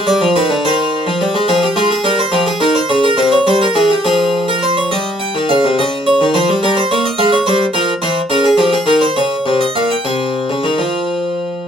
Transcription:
0.07 0.21 G3 medium
0.07 0.25 D5 medium
0.21 0.35 F3 medium
0.36 0.49 D#3 medium
0.36 0.53 B4 medium
0.49 0.63 D3 medium
0.65 1.06 D#3 medium
0.65 1.47 C5 medium
1.07 1.20 F3 medium
1.21 1.34 G3 medium
1.34 1.48 G#3 medium
1.48 1.66 F3 medium
1.48 1.62 G#4 medium
1.63 1.76 G4 medium
1.76 1.94 G#3 medium
1.76 1.90 F4 medium
1.91 2.04 G#4 medium
2.04 2.22 G3 medium
2.04 2.18 A#4 medium
2.19 2.33 C5 medium
2.32 2.50 F3 medium
2.32 2.46 G4 medium
2.46 2.61 G#4 medium
2.60 2.79 D#3 medium
2.60 2.75 A#4 medium
2.75 2.89 C5 medium
2.89 3.08 C#3 medium
2.89 3.04 C#5 medium
3.04 3.18 A#4 medium
3.17 3.36 C3 medium
3.17 3.32 C5 medium
3.32 3.47 C#5 medium
3.47 3.65 G3 medium
3.47 3.61 C5 medium
3.61 3.76 A#4 medium
3.75 3.93 E3 medium
3.75 3.90 G#4 medium
3.90 4.04 G4 medium
4.04 4.88 F3 medium
4.04 4.46 G#4 medium
4.48 4.62 A#4 medium
4.63 4.76 C5 medium
4.77 4.91 C#5 medium
4.91 5.33 G3 medium
4.91 5.09 D#5 medium
5.20 5.37 G5 medium
5.35 5.48 D#3 medium
5.49 5.63 C#3 medium
5.49 5.67 F5 medium
5.64 5.78 C3 medium
5.79 6.20 C#3 medium
5.79 5.96 D#5 medium
6.07 6.24 C#5 medium
6.21 6.34 D#3 medium
6.34 6.48 F3 medium
6.34 6.52 C5 medium
6.49 6.62 G3 medium
6.63 6.80 G3 medium
6.63 6.76 A#4 medium
6.77 6.90 C5 medium
6.91 7.09 A#3 medium
6.91 7.05 C#5 medium
7.05 7.19 D#5 medium
7.18 7.36 G#3 medium
7.18 7.32 F5 medium
7.32 7.46 C#5 medium
7.46 7.64 G3 medium
7.46 7.64 C5 medium
7.73 7.92 F3 medium
7.73 7.91 A#4 medium
8.02 8.20 E3 medium
8.02 8.20 C5 medium
8.30 8.47 C#3 medium
8.30 8.44 A#4 medium
8.44 8.58 G#4 medium
8.57 8.75 F3 medium
8.57 8.72 G4 medium
8.72 8.87 G#4 medium
8.86 9.04 D#3 medium
8.86 9.01 A#4 medium
9.01 9.15 C5 medium
9.16 9.35 C#3 medium
9.16 9.59 C#5 medium
9.46 9.64 C3 medium
9.61 9.75 D#5 medium
9.75 9.94 A#2 medium
9.75 9.89 F5 medium
9.91 10.04 G5 medium
10.05 10.48 C3 medium
10.05 11.48 G#5 medium
10.50 10.63 C#3 soft
10.64 10.78 D#3 medium
10.78 11.67 F3 medium

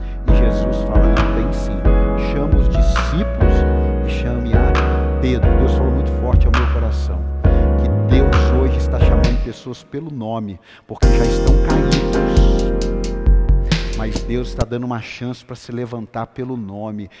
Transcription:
0.00 0.24 F#1 loud
0.00 0.28 E3 medium
0.00 0.28 G#3 medium
0.00 0.29 B3 medium
0.00 0.29 C#4 medium
0.00 3.43 F#4 medium
0.28 0.93 F#1 loud
0.28 0.84 E3 medium
0.28 0.84 G#3 medium
0.28 0.84 B3 medium
0.28 0.85 C#4 medium
0.28 0.85 D#4 medium
0.28 kick loud
0.95 1.17 F#1 medium
0.95 1.69 E3 medium
0.95 1.70 G#3 medium
0.95 1.70 B3 medium
0.95 1.70 C#4 medium
0.95 1.03 D#4 medium
0.95 kick loud
1.04 1.74 E4 medium
1.18 1.82 F#1 loud
1.18 clap loud
1.84 2.49 F#1 loud
1.84 3.33 E3 medium
1.84 3.34 G#3 medium
1.84 3.34 B3 medium
1.84 3.34 C#4 medium
1.84 3.34 G#4 medium
1.84 kick loud
2.52 3.38 A#1 loud
2.52 2.73 B4 medium
2.52 kick medium
2.75 3.17 E5 medium
2.75 kick medium
2.97 clap loud
3.19 3.62 C#5 medium
3.40 3.88 C#2 loud
3.40 4.34 D#3 medium
3.40 4.34 G#3 medium
3.40 4.35 B3 medium
3.40 4.35 C#4 medium
3.40 4.35 F#4 medium
3.40 kick loud
3.87 4.50 B1 loud
4.53 5.40 C#2 medium
4.53 5.27 D#3 medium
4.53 5.28 G#3 medium
4.53 5.28 B3 medium
4.53 5.28 C#4 medium
4.53 5.29 F#4 medium
4.53 kick medium
4.77 clap loud
5.42 6.29 C#2 loud
5.42 6.91 D#3 medium
5.42 6.92 G#3 medium
5.42 6.92 B3 medium
5.42 6.92 C#4 medium
5.42 6.93 F4 medium
5.42 kick medium
6.33 7.41 C#2 medium
6.33 kick medium
6.55 clap loud
7.43 7.91 C#2 loud
7.43 8.00 D#3 medium
7.43 8.00 G#3 medium
7.43 8.00 B3 medium
7.43 8.01 C#4 medium
7.43 8.01 F4 medium
7.43 kick loud
7.90 8.11 G#2 loud
8.11 8.33 C#2 medium
8.11 8.86 D#3 medium
8.11 8.86 G#3 medium
8.11 8.86 B3 medium
8.11 8.87 C#4 medium
8.11 8.87 F#4 medium
8.11 kick medium
8.34 8.99 C#2 loud
8.34 clap loud
9.00 9.23 C#2 loud
9.00 9.23 D#3 medium
9.00 9.23 G#3 medium
9.00 9.24 B3 medium
9.00 9.24 C#4 medium
9.00 9.24 D#4 medium
9.00 kick loud
9.24 kick loud
9.24 snare medium
11.02 11.46 F1 loud
11.02 11.58 D#3 medium
11.02 11.58 G3 medium
11.02 11.59 A#3 medium
11.02 11.59 C4 medium
11.02 11.59 F4 medium
11.02 kick loud
11.02 closed hi-hat medium
11.02 crash loud
11.24 closed hi-hat soft
11.47 12.34 F1 loud
11.47 kick medium
11.47 closed hi-hat medium
11.69 12.07 D#3 medium
11.69 12.07 G3 medium
11.69 12.07 A#3 medium
11.69 12.08 C4 medium
11.69 12.08 F4 medium
11.69 closed hi-hat soft
11.92 snare loud
11.92 closed hi-hat medium
12.14 13.63 D#3 medium
12.14 13.63 G3 medium
12.14 12.21 G#3 medium
12.14 13.64 C4 medium
12.14 13.64 F4 medium
12.14 closed hi-hat medium
12.21 13.67 A#3 medium
12.37 13.23 F1 loud
12.37 kick medium
12.37 closed hi-hat medium
12.59 closed hi-hat soft
12.82 closed hi-hat medium
13.04 closed hi-hat soft
13.27 14.57 F1 loud
13.27 kick medium
13.49 kick loud
13.72 snare loud
13.72 closed hi-hat medium
13.93 closed hi-hat soft
14.16 closed hi-hat medium

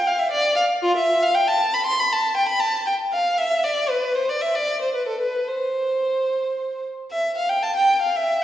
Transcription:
0.07 0.19 F5 medium
0.19 0.32 E5 medium
0.31 0.57 D5 medium
0.56 0.64 F5 medium
0.82 0.96 F4 medium
0.97 1.22 E5 medium
1.22 1.35 F5 medium
1.34 1.48 G5 medium
1.48 1.73 A5 medium
1.74 1.86 B5 medium
1.86 1.98 C6 medium
1.99 2.11 B5 medium
2.12 2.37 A5 medium
2.37 2.49 G5 medium
2.48 2.61 B5 medium
2.60 2.86 A5 medium
2.87 2.95 G5 medium
3.13 3.37 F5 medium
3.38 3.63 E5 medium
3.64 3.89 D5 medium
3.90 4.15 B4 medium
4.15 4.28 C5 medium
4.29 4.42 D5 medium
4.41 4.54 E5 medium
4.55 4.81 D5 medium
4.82 4.94 C5 soft
4.94 5.07 B4 medium
5.08 5.21 A4 soft
5.21 5.47 B4 soft
5.48 6.84 C5 medium
7.11 7.34 E5 medium
7.37 7.49 F5 medium
7.49 7.62 G5 medium
7.63 7.75 A5 medium
7.76 8.01 G5 medium
8.01 8.14 F5 medium
8.16 8.41 E5 medium

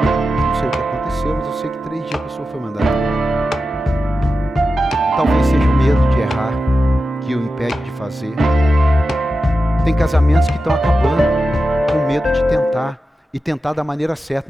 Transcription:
0.00 0.63 D1 loud
0.00 2.76 D3 medium
0.00 2.77 A3 medium
0.00 2.78 E4 medium
0.00 cajon bass loud
0.04 2.79 F4 medium
0.04 2.79 C5 medium
0.38 cajon bass loud
0.73 finger snap medium
0.73 cajon slap loud
0.93 0.99 F1 medium
1.08 1.38 F1 medium
1.08 cajon slap soft
1.42 cajon slap soft
1.80 cajon slap soft
2.12 finger snap medium
2.12 cajon slap loud
2.48 cajon slap soft
2.79 3.42 D1 loud
2.79 4.86 D3 medium
2.79 4.87 A3 medium
2.79 4.87 E4 medium
2.79 cajon bass loud
2.84 4.88 F4 medium
2.84 4.89 D5 medium
3.17 cajon slap soft
3.52 finger snap medium
3.52 cajon slap loud
3.73 3.78 G1 soft
3.86 4.46 G1 medium
3.86 cajon bass medium
4.22 cajon bass medium
4.55 4.86 F1 medium
4.55 4.75 F5 medium
4.55 cajon bass medium
4.77 4.90 G5 medium
4.91 5.10 A5 medium
4.91 finger snap medium
4.91 cajon slap loud
5.12 5.45 C6 medium
5.24 6.16 C2 medium
5.24 8.00 C3 medium
5.24 8.01 A#3 medium
5.24 8.02 D4 medium
5.24 cajon slap soft
5.29 8.02 E4 medium
5.29 8.03 C5 medium
5.61 cajon bass loud
5.96 cajon bass medium
6.31 finger snap medium
6.31 cajon slap loud
6.52 6.58 C2 soft
6.66 6.96 C2 medium
6.66 cajon slap soft
7.00 cajon slap soft
7.37 cajon slap soft
7.70 finger snap medium
7.70 cajon slap loud
8.06 cajon slap soft
8.37 9.00 D2 loud
8.37 11.14 D3 medium
8.37 11.14 A3 medium
8.37 11.15 E5 medium
8.37 cajon bass loud
8.42 11.16 F4 medium
8.42 10.13 C5 medium
9.09 finger snap medium
9.09 cajon slap loud
9.30 9.36 A1 soft
9.43 10.04 A1 medium
9.43 cajon bass medium
9.78 cajon bass medium
9.78 cajon slap soft
9.99 cajon bass medium
10.14 10.44 D2 medium
10.14 cajon bass medium
10.34 10.68 F5 medium
10.34 cajon bass medium
10.49 finger snap medium
10.49 cajon bass medium
10.69 10.83 D5 medium
10.69 cajon bass medium
10.84 11.01 C2 medium
10.84 11.03 C5 medium
10.84 cajon bass medium
11.04 11.37 A4 medium
11.04 cajon bass loud
11.16 11.79 D1 loud
11.16 12.92 D3 medium
11.16 12.92 A3 medium
11.16 12.92 E4 medium
11.16 12.27 D5 loud
11.16 cajon bass loud
11.21 12.92 F4 medium
11.21 12.92 C5 medium
11.54 cajon bass loud
11.89 cajon slap loud
12.10 12.15 F1 soft
12.24 12.54 F1 medium
12.24 12.76 C5 medium
12.24 cajon slap soft
12.58 cajon slap soft

